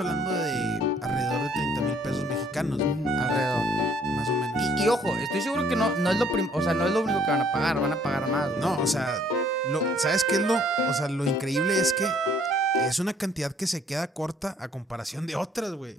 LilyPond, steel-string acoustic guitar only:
\new Staff \with { instrumentName = "Steel-string acoustic guitar" } { \time 2/4 \key g \minor \tempo 4 = 120 r8 <d' fis' a'>8 r8 <d' fis' a'>8 | r8 <d' g' bes'>8 r8 <d' g' bes'>8 | r8 <d' g' bes'>8 r8 <d' g' bes'>8 | r8 <d' fis' a'>8 r8 <d' fis' a'>8 |
r8 <d' fis' a'>8 r8 <d' fis' a'>8 | r8 <d' f' bes'>8 r8 <d' f' bes'>8 | r8 <d' f' bes'>8 r8 <d' f' bes'>8 | r8 <d' g' bes'>8 r8 <d' g' bes'>8 |
r8 <d' g' bes'>8 r8 <d' g' bes'>8 | \key c \dorian r8 <c' f' bes'>8 r8 <c' f' bes'>8 | r8 <c' f' bes'>8 r8 <c' f' bes'>8 | r8 <c' e' g'>8 r8 <c' e' g'>8 |
r8 <c' e' g'>8 r8 <c' e' g'>8 | }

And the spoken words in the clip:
hablando de alrededor de 30 mil pesos mexicanos, güey. Alrededor. Más o menos. Y, y ojo, estoy seguro que no, no es lo o sea, no es lo único que van a pagar, van a pagar más, güey. No, o sea, lo, ¿sabes qué es lo? O sea, lo increíble es que es una cantidad que se queda corta a comparación de otras, güey.